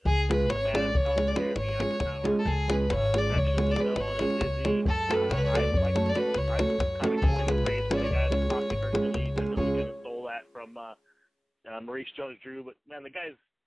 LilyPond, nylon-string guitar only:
\new Staff \with { instrumentName = "Nylon-string guitar" } { \time 11/8 \tempo 4 = 139 r8 <gis cis' eis' gis'>8 r8 <gis cis' eis' gis'>8 r8 <gis cis' eis' gis'>8 <gis cis' eis' gis'>8 r8 <gis cis' eis' gis'>8 r8 <gis cis' eis' gis'>8 | r8 <gis cis' eis' gis'>8 r8 <gis cis' eis' gis'>8 r8 <gis cis' eis' gis'>8 <gis cis' eis' gis'>8 r8 <gis cis' eis' gis'>8 r8 <gis cis' eis' gis'>8 | r8 <a cis' fis' a'>8 r8 <a cis' fis' a'>8 r8 <a cis' fis' a'>8 <a cis' fis' a'>8 r8 <a cis' fis' a'>8 r8 <a cis' fis' a'>8 | r8 <gis cis' eis' gis'>8 r8 <gis cis' eis' gis'>8 r8 <gis cis' eis' gis'>8 <gis cis' eis' gis'>8 r8 <gis cis' eis' gis'>8 r8 <gis cis' eis' gis'>8 |
<gis cis' eis' gis'>8 r1 r4 | }